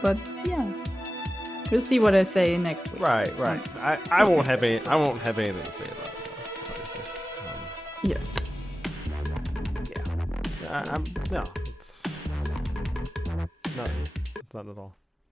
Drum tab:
CC |----------------|----------------|----------------|----------------|
HH |x-x-x---x-x-x-x-|x-x-x---x-x-x-o-|x-x-x---x-x-x-o-|x-x-x---x-x-x-o-|
CP |----------------|----------------|----------------|----------------|
SD |----------------|----------------|----------------|----------------|
BD |o---o---o---o---|o---o---o---o---|o---o---o---o---|o-o-o-o-o-o-o-o-|

CC |----------------|x---------------|----------------|----------------|
HH |x-x-x-----------|x-x-x---x-x-x-o-|x-x-x---x-x-x-o-|x-x-x---x-x-x-o-|
CP |----------------|--------x-------|--------x-------|--------x-------|
SD |----------------|-r-r----o---r--r|-r-r----o------r|-r-r----o---r--r|
BD |oooooooo--------|o--o----------o-|o--o---------o--|o--o----------o-|

CC |----------------|
HH |x-x-x---x-x-x-o-|
CP |--------x-------|
SD |-r-r----o-o----r|
BD |o--o---------o--|